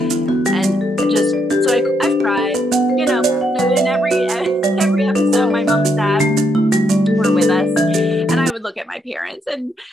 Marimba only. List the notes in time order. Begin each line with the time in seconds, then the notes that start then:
Already playing: B3 A4
0.28 F#4
0.46 G3
0.63 D5
0.81 A4
0.98 D4
1.16 A4
1.33 D5
1.50 G4
1.68 C5
1.85 C5
2.02 D4
2.37 A4
2.55 B3
2.72 F#5
2.89 C5
3.07 F#4
3.24 C5
3.41 F#5
3.59 B4
3.76 E5
3.94 E5
4.11 F#4
4.46 C5
4.63 G3
4.80 D5
4.98 A4
5.15 D4
5.33 A4
5.50 D5
5.68 D3
6.03 G4
6.20 A3
6.55 E4
6.72 G3
6.89 D5
7.07 A4
7.24 D4
7.42 A4
7.59 D5
7.76 E3
7.94 A4
8.11 A4
8.29 B3